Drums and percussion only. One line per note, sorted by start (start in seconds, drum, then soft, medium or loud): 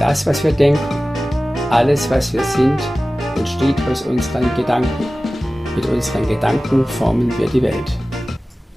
0.08 cross-stick loud
0.08 closed hi-hat medium
0.34 open hi-hat soft
0.50 kick loud
0.50 closed hi-hat medium
0.75 closed hi-hat medium
0.82 cross-stick medium
0.91 cross-stick loud
0.91 closed hi-hat medium
1.15 closed hi-hat medium
1.31 kick loud
1.31 closed hi-hat medium
1.57 closed hi-hat loud
1.72 cross-stick loud
1.72 closed hi-hat medium
1.98 open hi-hat soft
2.14 kick loud
2.14 closed hi-hat medium
2.39 closed hi-hat loud
2.55 cross-stick loud
2.55 closed hi-hat medium
2.78 closed hi-hat medium
2.95 kick loud
2.95 closed hi-hat medium
3.20 closed hi-hat loud
3.36 cross-stick loud
3.36 closed hi-hat medium
3.62 closed hi-hat medium
3.77 kick loud
3.77 snare loud
3.77 crash medium
4.18 kick loud
4.18 snare loud
4.42 kick loud
4.42 snare loud
4.84 kick loud
4.84 snare loud
4.84 crash medium
5.00 snare medium
5.24 snare loud
5.33 snare medium
5.41 kick medium
5.41 closed hi-hat medium
5.66 closed hi-hat medium
5.83 cross-stick loud
5.83 closed hi-hat medium
6.06 closed hi-hat medium
6.24 kick medium
6.24 closed hi-hat medium
6.48 closed hi-hat medium
6.64 cross-stick loud
6.64 closed hi-hat medium
6.90 open hi-hat soft
7.06 kick medium
7.06 closed hi-hat medium
7.31 closed hi-hat medium
7.47 cross-stick loud
7.47 closed hi-hat medium
7.71 closed hi-hat medium
7.88 kick loud
7.88 closed hi-hat medium
8.00 cross-stick medium
8.12 closed hi-hat medium
8.28 cross-stick loud
8.28 closed hi-hat medium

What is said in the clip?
das, was wir denken. Alles, was wir sind, entsteht aus unseren Gedanken. Mit unseren Gedanken formen wir die Welt.